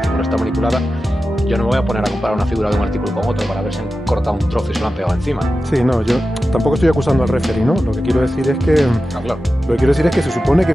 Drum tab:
HH |x-xxx-xxxxxxx-xx|x-xxx-xxxxxxx-xx|x-xxx-xxxxxxx-xx|xxxxxxxxxxxxxxxx|
SD |----o-------o---|----o-------o---|----o-------o---|---oo-------o---|
BD |o-----o-o-o---o-|o-------o-o---o-|o-----o-o-o---o-|o--o----o-o---o-|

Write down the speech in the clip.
figura está manipulada, yo no me voy a poner a comparar una figura de un artículo con otro para ver si han cortado un trozo y se lo han pegado encima. Sí, no, yo tampoco estoy acusando al referee, ¿no? Lo que quiero decir es que ah, claro. lo que quiero decir es que se supone que